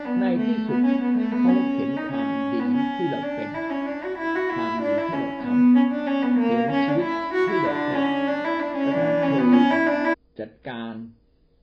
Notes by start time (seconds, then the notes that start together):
0.05 B3
0.37 A3
0.69 B3
0.85 C#4
1.01 B3
1.17 A3
1.32 B3
1.48 C#4
1.96 D#4
2.11 C#4
2.59 B3
2.75 C#4
3.23 D4
3.54 E4
3.70 C#4
3.86 D4
4.04 F#4
4.17 E4
4.36 F#4
4.49 E4
4.81 D4
4.98 E4
5.13 C#4
5.43 B3
5.75 C#4
5.92 D4
6.06 C#4
6.23 B3
6.38 A#3
6.71 C#4
6.88 D4
7.02 E4
7.34 F#4
7.50 E4
7.65 D3 D4
7.95 C#4
8.27 D4
8.44 E4
8.60 D4
8.76 C#4
8.91 E3 D4
9.23 C#4
9.38 B3
9.53 C#4
9.70 E4
9.87 D4
10.05 E4